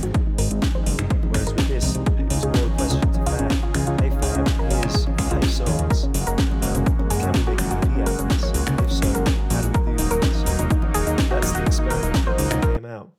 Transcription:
Already playing: G#3 C4 D#4
0.03 G#1 F#4, closed hi-hat
0.14 D#4, kick, closed hi-hat
0.27 D#4
0.38 G#1 A#4, open hi-hat
0.51 G#1 D#4, closed hi-hat
0.62 D#4, kick, snare, closed hi-hat
0.75 C5, high conga
0.86 F#1 D#4, open hi-hat
0.99 F#1 D#4, finger snap, closed hi-hat, low conga
1.10 C5, kick, closed hi-hat
1.23 D#4, high conga
1.34 G#1 D#4, finger snap, kick, open hi-hat
1.47 G#1 A#4, closed hi-hat
1.58 kick, snare, closed hi-hat
1.82 C2, open hi-hat, high conga
1.95 C2, closed hi-hat
2.06 C#3 C#4 F4 G#4, kick, closed hi-hat
2.19 C#4
2.30 C#2 C#4, open hi-hat
2.43 C#2 G#4, closed hi-hat
2.54 C#4, kick, snare, closed hi-hat
2.67 C#4, high conga
2.78 C#2, open hi-hat
2.90 C#2 C#4, closed hi-hat, low conga
3.02 C#4, kick, closed hi-hat
3.14 C#4, high conga
3.26 C#2 F4, open hi-hat
3.39 G#1 C#4, closed hi-hat
3.50 C#4, kick, snare, closed hi-hat
3.63 F4
3.74 C#2 C#4, finger snap, open hi-hat, high conga
3.87 C#2 F4, closed hi-hat
3.98 C#4, kick, closed hi-hat
4.11 C#4
4.22 C#2 G#4, open hi-hat
4.35 C#2 C#4, closed hi-hat
4.46 C#4, kick, snare, closed hi-hat
4.59 A#4, high conga
4.70 G#1 C#4, open hi-hat
4.83 G#1 C#4, finger snap, low conga
4.94 G#4, kick, closed hi-hat
5.07 C#4, high conga
5.18 C#2 C#4, finger snap, kick, open hi-hat
5.31 C#2 F4, closed hi-hat
5.42 kick, snare, closed hi-hat
5.66 D#2, open hi-hat, high conga
5.79 D#2, closed hi-hat
5.90 G#3 A#3 F#4 A#4, kick, closed hi-hat, shaker
6.03 C#4
6.14 F#1 C#4, open hi-hat, shaker
6.27 F#1 A#4, closed hi-hat, shaker
6.38 C#4, kick, snare, closed hi-hat, shaker
6.51 C#4, high conga
6.62 F#1, open hi-hat, shaker
6.74 F#1 C#4, closed hi-hat, low conga, shaker
6.86 C#4, kick, closed hi-hat, shaker
6.99 C#4, high conga
7.10 F#1 G#4, open hi-hat, shaker
7.23 F#2 C#4, closed hi-hat, shaker
7.34 C#4, kick, snare, closed hi-hat, shaker
7.47 F#4
7.58 F#1 C#4, finger snap, open hi-hat, high conga, shaker
7.71 F#1 F#4, closed hi-hat, shaker
7.82 C#4, kick, closed hi-hat, shaker
7.95 C#4
8.06 F#1 A#4, open hi-hat, shaker
8.19 F#1 C#4, closed hi-hat, shaker
8.30 C#4, kick, snare, closed hi-hat, shaker
8.43 C#5, high conga
8.54 C#2 C#4, open hi-hat, shaker
8.67 C#2 C#4, finger snap, closed hi-hat, low conga, shaker
8.78 C#5, kick, closed hi-hat, shaker
8.91 C#4, high conga
9.02 F#1 C#4, finger snap, kick, open hi-hat, shaker
9.15 F#1 A#4, closed hi-hat, shaker
9.26 kick, snare, closed hi-hat, shaker
9.50 A#1, open hi-hat, high conga, shaker
9.63 A#1, closed hi-hat, shaker
9.74 F#3 A#3 D#4 A#4, kick, closed hi-hat, shaker
9.87 D#4
9.98 D#1 D#4, open hi-hat, shaker
10.11 D#1 A#4, closed hi-hat, shaker
10.22 D#4, kick, snare, closed hi-hat, shaker
10.34 D#4, high conga
10.46 D#1, open hi-hat, shaker
10.59 D#1 D#4, closed hi-hat, low conga, shaker
10.70 D#4, kick, closed hi-hat, shaker
10.82 D#4, high conga
10.94 D#1 G#4, open hi-hat, shaker
11.07 D#2 D#4, closed hi-hat, shaker
11.18 D#4, kick, snare, closed hi-hat, shaker
11.31 F#4
11.42 D#1 D#4, finger snap, open hi-hat, high conga, shaker
11.55 D#1 F#4, closed hi-hat, shaker
11.66 D#4, kick, closed hi-hat, shaker
11.79 D#4
11.90 D#1 A#4, open hi-hat, shaker
12.03 D#1 D#4, closed hi-hat, shaker
12.14 D#4, kick, snare, closed hi-hat, shaker
12.26 C5, high conga
12.38 C#2 D#4, open hi-hat, shaker
12.51 C#2 D#4, finger snap, closed hi-hat, low conga, shaker
12.62 A#4, kick, closed hi-hat, shaker

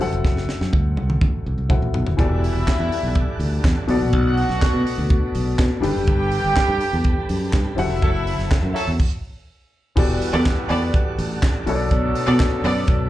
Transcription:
0.00 F#3 C4 E4 A4 F#5, open hi-hat
0.12 F1, closed hi-hat
0.24 F#1, kick, snare
0.37 snare
0.49 snare
0.61 F#2, snare
0.73 D2, kick, high tom
0.97 C2, high tom
1.10 mid tom
1.21 A1, kick, mid tom
1.46 C2
1.58 C2
1.69 F#3 C4 E4 A4 F#5, kick, mid tom
1.82 A1
1.94 B1, floor tom
2.07 D#1, floor tom
2.17 E1 E3 G3 B3 D4 E4 F#4 G4 A4 D5 E5 F#5, kick, closed hi-hat
2.44 open hi-hat
2.55 E1
2.68 kick, snare, clap, closed hi-hat
2.79 E2
2.92 open hi-hat
3.03 B1
3.15 kick, closed hi-hat
3.39 D2, open hi-hat
3.64 E2, kick, snare, clap, closed hi-hat
3.87 B1 B2 A3 B3 F#4 A4 D5 F#5, open hi-hat
4.00 A#1
4.13 B1, kick, closed hi-hat
4.37 open hi-hat
4.49 B1, snare
4.62 muted fingered electric bass stroke, kick, snare, clap, closed hi-hat
4.74 B2
4.87 open hi-hat
4.98 D2
5.10 kick, closed hi-hat
5.35 B1, open hi-hat
5.58 B2, kick, snare, clap, closed hi-hat
5.81 G1 G3 D4 G4 A4 B4 G5, open hi-hat
5.96 F#1
6.07 G1, kick, closed hi-hat
6.32 open hi-hat
6.44 G1
6.56 muted fingered electric bass stroke, kick, snare, clap, closed hi-hat
6.69 G2
6.81 open hi-hat
6.93 E2
7.04 kick, closed hi-hat
7.29 F#2, open hi-hat
7.53 G2, kick, snare, clap, closed hi-hat
7.76 F#1 F#3 C4 E4 G4 E5 F#5, open hi-hat
7.84 A4
7.90 F1
8.02 F#1 F#3 E4 A4, kick, closed hi-hat
8.27 open hi-hat
8.39 F#1, snare
8.51 muted fingered electric bass stroke, kick, snare, clap, closed hi-hat
8.63 F#2
8.74 F#3 E4 A4, open hi-hat
8.87 E2
9.00 kick, crash
9.96 E1 E3 G3 B3 D4 F#4 G4 A4 B4 D5 F#5, kick, crash
10.22 open hi-hat
10.33 E2 B3 A4 D5
10.46 kick, snare, clap, closed hi-hat
10.69 E2 B3 A4 D5, open hi-hat
10.94 kick, closed hi-hat
11.18 A1, open hi-hat
11.42 kick, snare, clap, closed hi-hat
11.66 B1 B2 F#3 A3 B3 D4 F#4 A4 C#5, open hi-hat
11.75 D5
11.91 B1, kick, closed hi-hat
12.15 open hi-hat
12.26 B2 B3 A4 D5
12.40 kick, snare, clap, closed hi-hat
12.63 F#2 B3 A4 D5, open hi-hat
12.87 B1, kick, closed hi-hat

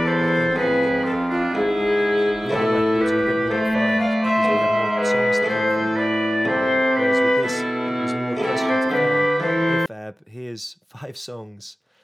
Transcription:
Already playing: E2 B3 D4 E4
0.04 A4 C5
0.54 F2 G#4 B4
1.04 F4 A4
1.29 D4 F4
1.53 G#2 E4 G#4
2.50 A2 A3 C4 E4 A4
2.54 A2
3.01 G4 B4
3.50 A3 A4 C5
3.74 B4 D5
3.99 D5 F5
4.22 C5 E5
4.44 B3 E4
4.48 G#2
4.97 G#4 B4
5.43 A2 A3 E4 A4
5.47 A2 A4 C5
5.97 B4 D5
6.45 C3 A4 C5
6.95 G4 B4
7.43 B2 E4 A4
8.37 A3 E4 A4
8.41 C3 E4 A4
8.67 A4 C5
8.90 D3 G4 B4
9.39 E3 A4 C5

